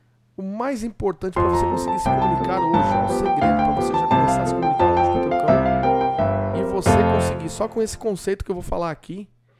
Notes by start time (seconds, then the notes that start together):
1.36 F2 F3 C6
1.53 A#5
1.70 F3 C4 A4
1.88 A5
2.05 C2 C3 G5
2.22 A5
2.40 F3 C4 A4
2.57 A#5
2.74 G1 G2 A5
2.91 G5
3.08 F3 B3 G4
3.26 G5
3.41 D2 D3 F5
3.59 G5
3.76 F3 B3 G4
3.94 A5
4.11 C2 C3 A5
4.28 F5
4.45 F3 C4 A4
4.62 G5
4.79 F2 F3 A5
4.97 G5
5.14 F3 C4 A4
5.31 F5
5.48 C2 C3 E5
5.66 F5
5.83 G3 C4 A#4 G5
6.01 G5
6.18 G1 G2 E5
6.53 G3 C4 A#4
6.86 F2 C3 A3 C4 F4 A4 F5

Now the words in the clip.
O mais importante para você conseguir se comunicar hoje, ó, o segredo para você já começar a se comunicar hoje com o teu cão e você conseguir só com esse conceito que eu vou falar aqui